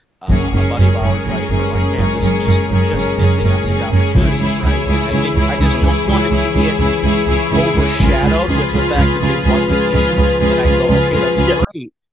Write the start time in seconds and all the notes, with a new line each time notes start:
0.29 F#1 F#2 G#3 C#4 G#4 A#4, taiko
0.53 F#1 F#2 C#4 G#4 A#4
0.78 F#1 F#2 C#4 G#4 A#4
1.00 F#1 F#2 C#4 G#4 A#4
1.25 F#1 C#4 G#4 A#4
1.29 F#2
1.47 F#1 A#4
1.51 F#2 C#4 G#4
1.72 F#1 F#2 C#4 G#4 A#4
1.97 F#1 F#2 C#4 G#4 A#4
2.22 F#1 F#2 C#4 G#4 A#4
2.45 F#1 F#2 C#4 G#4 A#4
2.69 F#1 F#2 C#4 G#4 A#4
2.94 F#1 F#2 C#4 G#4 A#4
3.18 F#1 F#2 C#4 G#4 A#4
3.42 F#1 F#2 C#4 A#4
3.46 G#4
3.66 F#1 F#2 C#4 G#4 A#4
3.91 F#1 F#2 C#4 G#4 A#4
4.15 C#2 C#3 E3 E4 G#4 C#5, taiko
4.40 C#2 E4 G#4 C#5
4.63 C#2 E4 G#4 C#5
4.87 C#2 E4 G#4 C#5
5.11 C#2 E4 G#4 C#5
5.34 C#2 E4 G#4 C#5
5.59 C#2 E4 G#4 C#5
5.82 C#2 E4 G#4 C#5
6.07 C#2 E4 G#4 C#5
6.30 C#2 E4 G#4 C#5
6.55 C#2 E4 G#4 C#5
6.79 C#2 E4 G#4 C#5
7.03 C#2 E4 G#4 C#5
7.27 C#2 E4 G#4 C#5
7.51 C#2 E4 G#4 C#5
7.75 C#2 G#4 C#5
7.79 E4
7.99 C#2 F3 G#4 B4, taiko
8.04 F4
8.22 C#2 G#4 B4
8.27 C#2 F4
8.47 C#2 G#4 B4
8.51 F4
8.73 C#2 F4 G#4 B4
8.96 C#2 F4 G#4 B4
9.20 C#2 F4 G#4 B4
9.43 C#2 F4 G#4 B4
9.69 C#2 F4 G#4 B4
9.93 C#2 F4 G#4 B4
10.17 C#2 F4 G#4 B4
10.39 C#2 F4 G#4
10.43 B4
10.64 C#2 F4 G#4 B4
10.89 C#2 F4 G#4 B4
11.12 C#2 F4 G#4 B4
11.37 C#2 F4 G#4 B4
11.60 C#2 B4